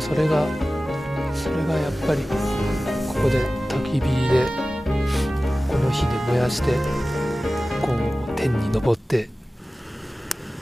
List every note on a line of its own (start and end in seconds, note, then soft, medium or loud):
0.00 0.12 A#1 loud
0.00 0.13 G#3 medium
0.00 0.14 C4 medium
0.00 0.56 D#4 medium
0.00 0.13 D#4 medium
0.00 0.14 F4 medium
0.00 0.56 G#4 medium
0.00 0.60 C5 loud
0.00 0.14 C5 medium
0.18 0.54 D2 medium
0.30 0.49 G#3 medium
0.30 0.49 C4 medium
0.30 0.49 D#4 medium
0.30 0.49 F4 medium
0.30 0.49 G4 loud
0.60 0.84 D#2 loud
0.60 1.27 D#3 medium
0.60 0.74 A#3 medium
0.60 0.74 C#4 medium
0.60 1.30 C#4 medium
0.60 0.74 D#4 medium
0.60 0.87 G#4 loud
0.60 0.74 G#4 medium
0.60 0.75 C#5 medium
0.87 1.01 C#2 medium
0.87 0.99 A#3 medium
0.87 0.99 C#4 medium
0.87 0.99 D#4 medium
0.87 1.41 G#4 medium
0.87 0.99 G#4 medium
0.87 1.29 A#4 medium
0.87 1.30 C#5 loud
0.87 1.00 C#5 medium
1.04 1.40 C#2 medium
1.16 1.34 A#3 medium
1.16 1.34 C#4 medium
1.16 1.34 D#4 medium
1.16 1.34 G#4 medium
1.16 1.35 A#4 medium
1.30 2.12 C#4 medium
1.30 2.12 G4 medium
1.30 1.88 A#4 loud
1.45 1.82 D#2 loud
1.45 2.11 D#3 medium
1.45 1.59 A#3 medium
1.45 1.59 C#4 medium
1.45 1.59 D#4 medium
1.45 1.59 G4 medium
1.45 1.59 C#5 medium
1.73 1.84 A#3 medium
1.73 1.84 C#4 medium
1.73 1.85 D#4 medium
1.73 1.85 G4 medium
1.73 1.85 C5 medium
1.88 2.24 G1 medium
2.01 2.19 A#3 medium
2.01 2.19 C#4 medium
2.01 2.19 D#4 medium
2.01 2.20 G4 medium
2.01 2.20 C#5 loud
2.30 2.55 G#1 loud
2.30 2.97 G#2 medium
2.30 2.44 G#3 medium
2.30 2.44 C4 medium
2.30 3.12 C4 medium
2.30 3.12 D#4 medium
2.30 2.45 D#4 medium
2.30 2.45 G4 medium
2.30 2.96 G#4 loud
2.30 2.45 C5 medium
2.57 2.71 G1 loud
2.57 2.69 G#3 medium
2.57 2.69 C4 medium
2.57 2.69 D#4 medium
2.57 2.70 G4 medium
2.57 2.70 C5 medium
2.73 3.10 C2 medium
2.86 3.04 G#3 loud
2.86 3.04 C4 medium
2.86 3.05 D#4 medium
2.86 3.05 G4 medium
2.86 3.05 D#5 loud
3.15 3.52 G#1 loud
3.15 3.29 G#3 medium
3.15 3.30 C4 medium
3.15 3.30 D#4 medium
3.15 3.97 D#4 medium
3.15 3.30 G4 medium
3.15 3.97 G4 medium
3.15 3.30 A#4 medium
3.15 3.82 C5 loud
3.43 3.54 G#3 medium
3.43 3.55 C4 medium
3.43 3.55 D#4 medium
3.43 3.55 G4 medium
3.43 3.55 D#5 medium
3.59 3.95 G1 medium
3.71 3.89 G#3 medium
3.71 3.90 C4 medium
3.71 3.90 D#4 medium
3.71 3.90 G4 medium
3.71 3.90 C5 loud
4.00 4.24 D#2 loud
4.00 4.68 D#3 medium
4.00 4.15 G#3 medium
4.00 4.15 A#3 medium
4.00 4.15 C#4 medium
4.00 4.83 C#4 medium
4.00 4.15 D#4 medium
4.00 4.82 A#4 loud
4.00 4.15 A#4 medium
4.29 4.41 F2 loud
4.29 4.40 G#3 medium
4.29 4.40 A#3 medium
4.29 4.40 C#4 medium
4.29 4.41 D#4 medium
4.29 4.41 C#5 medium
4.43 4.79 D#2 medium
4.57 4.75 G#3 medium
4.57 4.75 A#3 medium
4.57 4.75 C#4 medium
4.57 4.75 D#4 medium
4.57 4.75 C#5 loud
4.85 5.22 C#2 loud
4.85 5.00 G#3 medium
4.85 5.00 A#3 medium
4.85 5.00 C#4 medium
4.85 5.14 C#4 medium
4.85 5.00 D#4 medium
4.85 5.00 G4 medium
4.85 5.15 G#4 loud
5.13 5.25 G#3 medium
5.13 5.25 A#3 medium
5.13 5.68 A#3 medium
5.13 5.25 C#4 medium
5.13 5.68 C#4 medium
5.13 5.26 D#4 medium
5.13 5.57 G4 loud
5.13 5.26 A#4 medium
5.29 5.65 C#2 medium
5.42 5.60 G#3 medium
5.42 5.60 A#3 medium
5.42 5.61 C#4 medium
5.42 5.61 D#4 medium
5.42 5.61 A#4 medium
5.70 5.95 D2 loud
5.70 6.37 D3 medium
5.70 5.85 G#3 medium
5.70 5.85 A#3 medium
5.70 5.85 D4 medium
5.70 5.85 F4 medium
5.70 6.53 F4 medium
5.70 6.54 G#4 loud
5.70 5.86 A#4 loud
5.97 6.13 D#2 medium
5.97 6.10 G#3 medium
5.97 6.10 A#3 medium
5.97 6.10 D4 medium
5.97 6.10 F4 medium
5.97 6.11 A#4 medium
6.16 6.39 F2 medium
6.27 6.45 G#3 loud
6.27 6.45 A#3 medium
6.27 6.46 D4 medium
6.27 6.46 F4 medium
6.27 6.46 G4 loud
6.43 6.55 A#1 loud
6.57 6.94 D2 loud
6.57 6.71 G#3 medium
6.57 6.71 A#3 medium
6.57 6.71 D4 medium
6.57 6.71 F4 medium
6.57 6.99 F4 medium
6.57 7.39 G#4 medium
6.57 6.72 A#4 medium
6.57 7.01 C5 loud
6.85 6.96 G#3 medium
6.85 6.96 A#3 medium
6.85 6.96 D4 medium
6.85 6.97 F4 medium
6.85 6.97 A#4 medium
7.00 7.36 D2 medium
7.00 7.40 F4 medium
7.00 7.43 A#4 medium
7.14 7.31 G#3 medium
7.14 7.31 A#3 medium
7.14 7.32 D4 medium
7.14 7.32 F4 medium
7.14 7.32 A#4 medium
7.42 7.67 D#2 loud
7.42 8.10 D#3 medium
7.42 7.57 G#3 medium
7.42 7.57 A#3 medium
7.42 7.69 C#4 medium
7.42 7.57 C#4 medium
7.42 7.57 D#4 medium
7.42 7.68 G#4 loud
7.42 7.58 A#4 medium
7.70 7.84 C#2 medium
7.70 7.81 G#3 medium
7.70 7.82 A#3 medium
7.70 8.24 C#4 medium
7.70 7.82 C#4 medium
7.70 7.82 D#4 medium
7.70 8.24 G#4 loud
7.70 7.82 C5 medium
7.86 8.22 C#2 medium
7.98 8.16 G#3 medium
7.98 8.17 A#3 medium
7.98 8.17 C#4 medium
7.98 8.17 D#4 medium
7.98 8.17 A#4 medium
8.27 8.65 D#2 loud
8.27 8.87 D#3 medium
8.27 8.42 G3 medium
8.27 8.42 A#3 medium
8.27 8.87 A#3 medium
8.27 8.42 C#4 medium
8.27 8.87 C#4 medium
8.27 8.42 D#4 medium
8.27 8.87 G4 medium
8.27 8.42 A#4 medium
8.54 8.66 G3 medium
8.54 8.66 A#3 medium
8.54 8.66 C#4 medium
8.54 8.66 D#4 medium
8.54 8.67 A#4 medium
8.72 8.87 G1 medium
8.83 8.87 G3 medium
8.83 8.87 A#3 medium